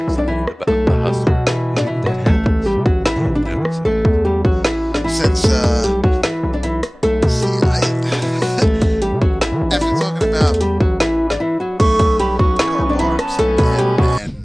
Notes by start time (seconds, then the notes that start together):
Already playing: E3 E4
0.08 B1
0.18 D4 D5
0.27 E3 E4
0.47 cross-stick
0.67 B1 A3 A4
0.87 B2, kick
1.07 G3 G4
1.27 B2 F#3 F#4, kick
1.47 E3 E4, snare
1.76 D4 D5, snare
1.86 E3 E4
2.06 F#3 F#4, cross-stick
2.26 A1 A3 A4, kick
2.46 A1, kick
2.66 G3 G4
2.76 C#3
2.86 A1 F#3 F#4, kick
3.06 E3 E4, snare
3.15 E3
3.25 A1
3.35 D4 D5
3.45 E3 E4
3.55 E3
3.65 cross-stick
3.85 A1 A3 A4
4.05 E2, kick
4.25 G3 G4
4.45 A1 F#3 F#4, kick
4.64 E3 E4, snare
4.94 D4 D5, snare
5.04 E3 E4
5.24 A1 F#3 F#4, kick, cross-stick
5.44 B1 A3 A4, kick, closed hi-hat
5.64 B1, kick, closed hi-hat
5.84 G3 G4, closed hi-hat
6.04 B1 F#3 F#4, kick
6.23 E3 E4, snare, closed hi-hat
6.43 B1
6.53 D4 D5
6.63 E3 E4, closed hi-hat
6.83 cross-stick, closed hi-hat
7.03 B1 A3 A4, closed hi-hat
7.23 B2, kick, closed hi-hat
7.43 G3 G4, closed hi-hat
7.63 B2 F#3 F#4, kick
7.82 E3 E4, snare, closed hi-hat
8.12 D4 D5, snare
8.22 E3 E4, closed hi-hat
8.42 F#3 F#4, cross-stick, open hi-hat
8.62 A1 A3 A4, kick, closed hi-hat
8.82 A1, kick, closed hi-hat
9.02 G3 G4, closed hi-hat
9.12 C#3
9.21 A1 F#3 F#4, kick
9.41 E3 E4, snare, closed hi-hat
9.51 E3
9.61 A1
9.71 D4 D5
9.81 E3 E4, closed hi-hat
9.91 E3
10.01 cross-stick, closed hi-hat
10.21 A1 A3 A4, closed hi-hat
10.41 E2, kick, closed hi-hat
10.47 closed hi-hat
10.54 closed hi-hat
10.61 G3 G4, closed hi-hat
10.80 A1 F#3 F#4, kick
11.00 E3 E4, snare, closed hi-hat
11.30 D4 D5, snare
11.40 E3 E4
11.60 F#3 F#4
11.80 B1 F#3 A3 B3 C#4 A4 C#6, kick, closed hi-hat, crash
11.99 B1, kick, closed hi-hat
12.20 G3 G4 B5, closed hi-hat
12.39 B1 F#3 F#4 C#6, kick
12.59 E3 E4, snare, closed hi-hat
12.79 B1
12.89 D4 D5
12.99 E3 E4 B5, closed hi-hat
13.19 A5, cross-stick, closed hi-hat
13.39 B1 A3 A4, closed hi-hat
13.58 B2 B5, kick, closed hi-hat
13.78 G3 G4, closed hi-hat
13.98 B2 F#3 F#4 C#6, kick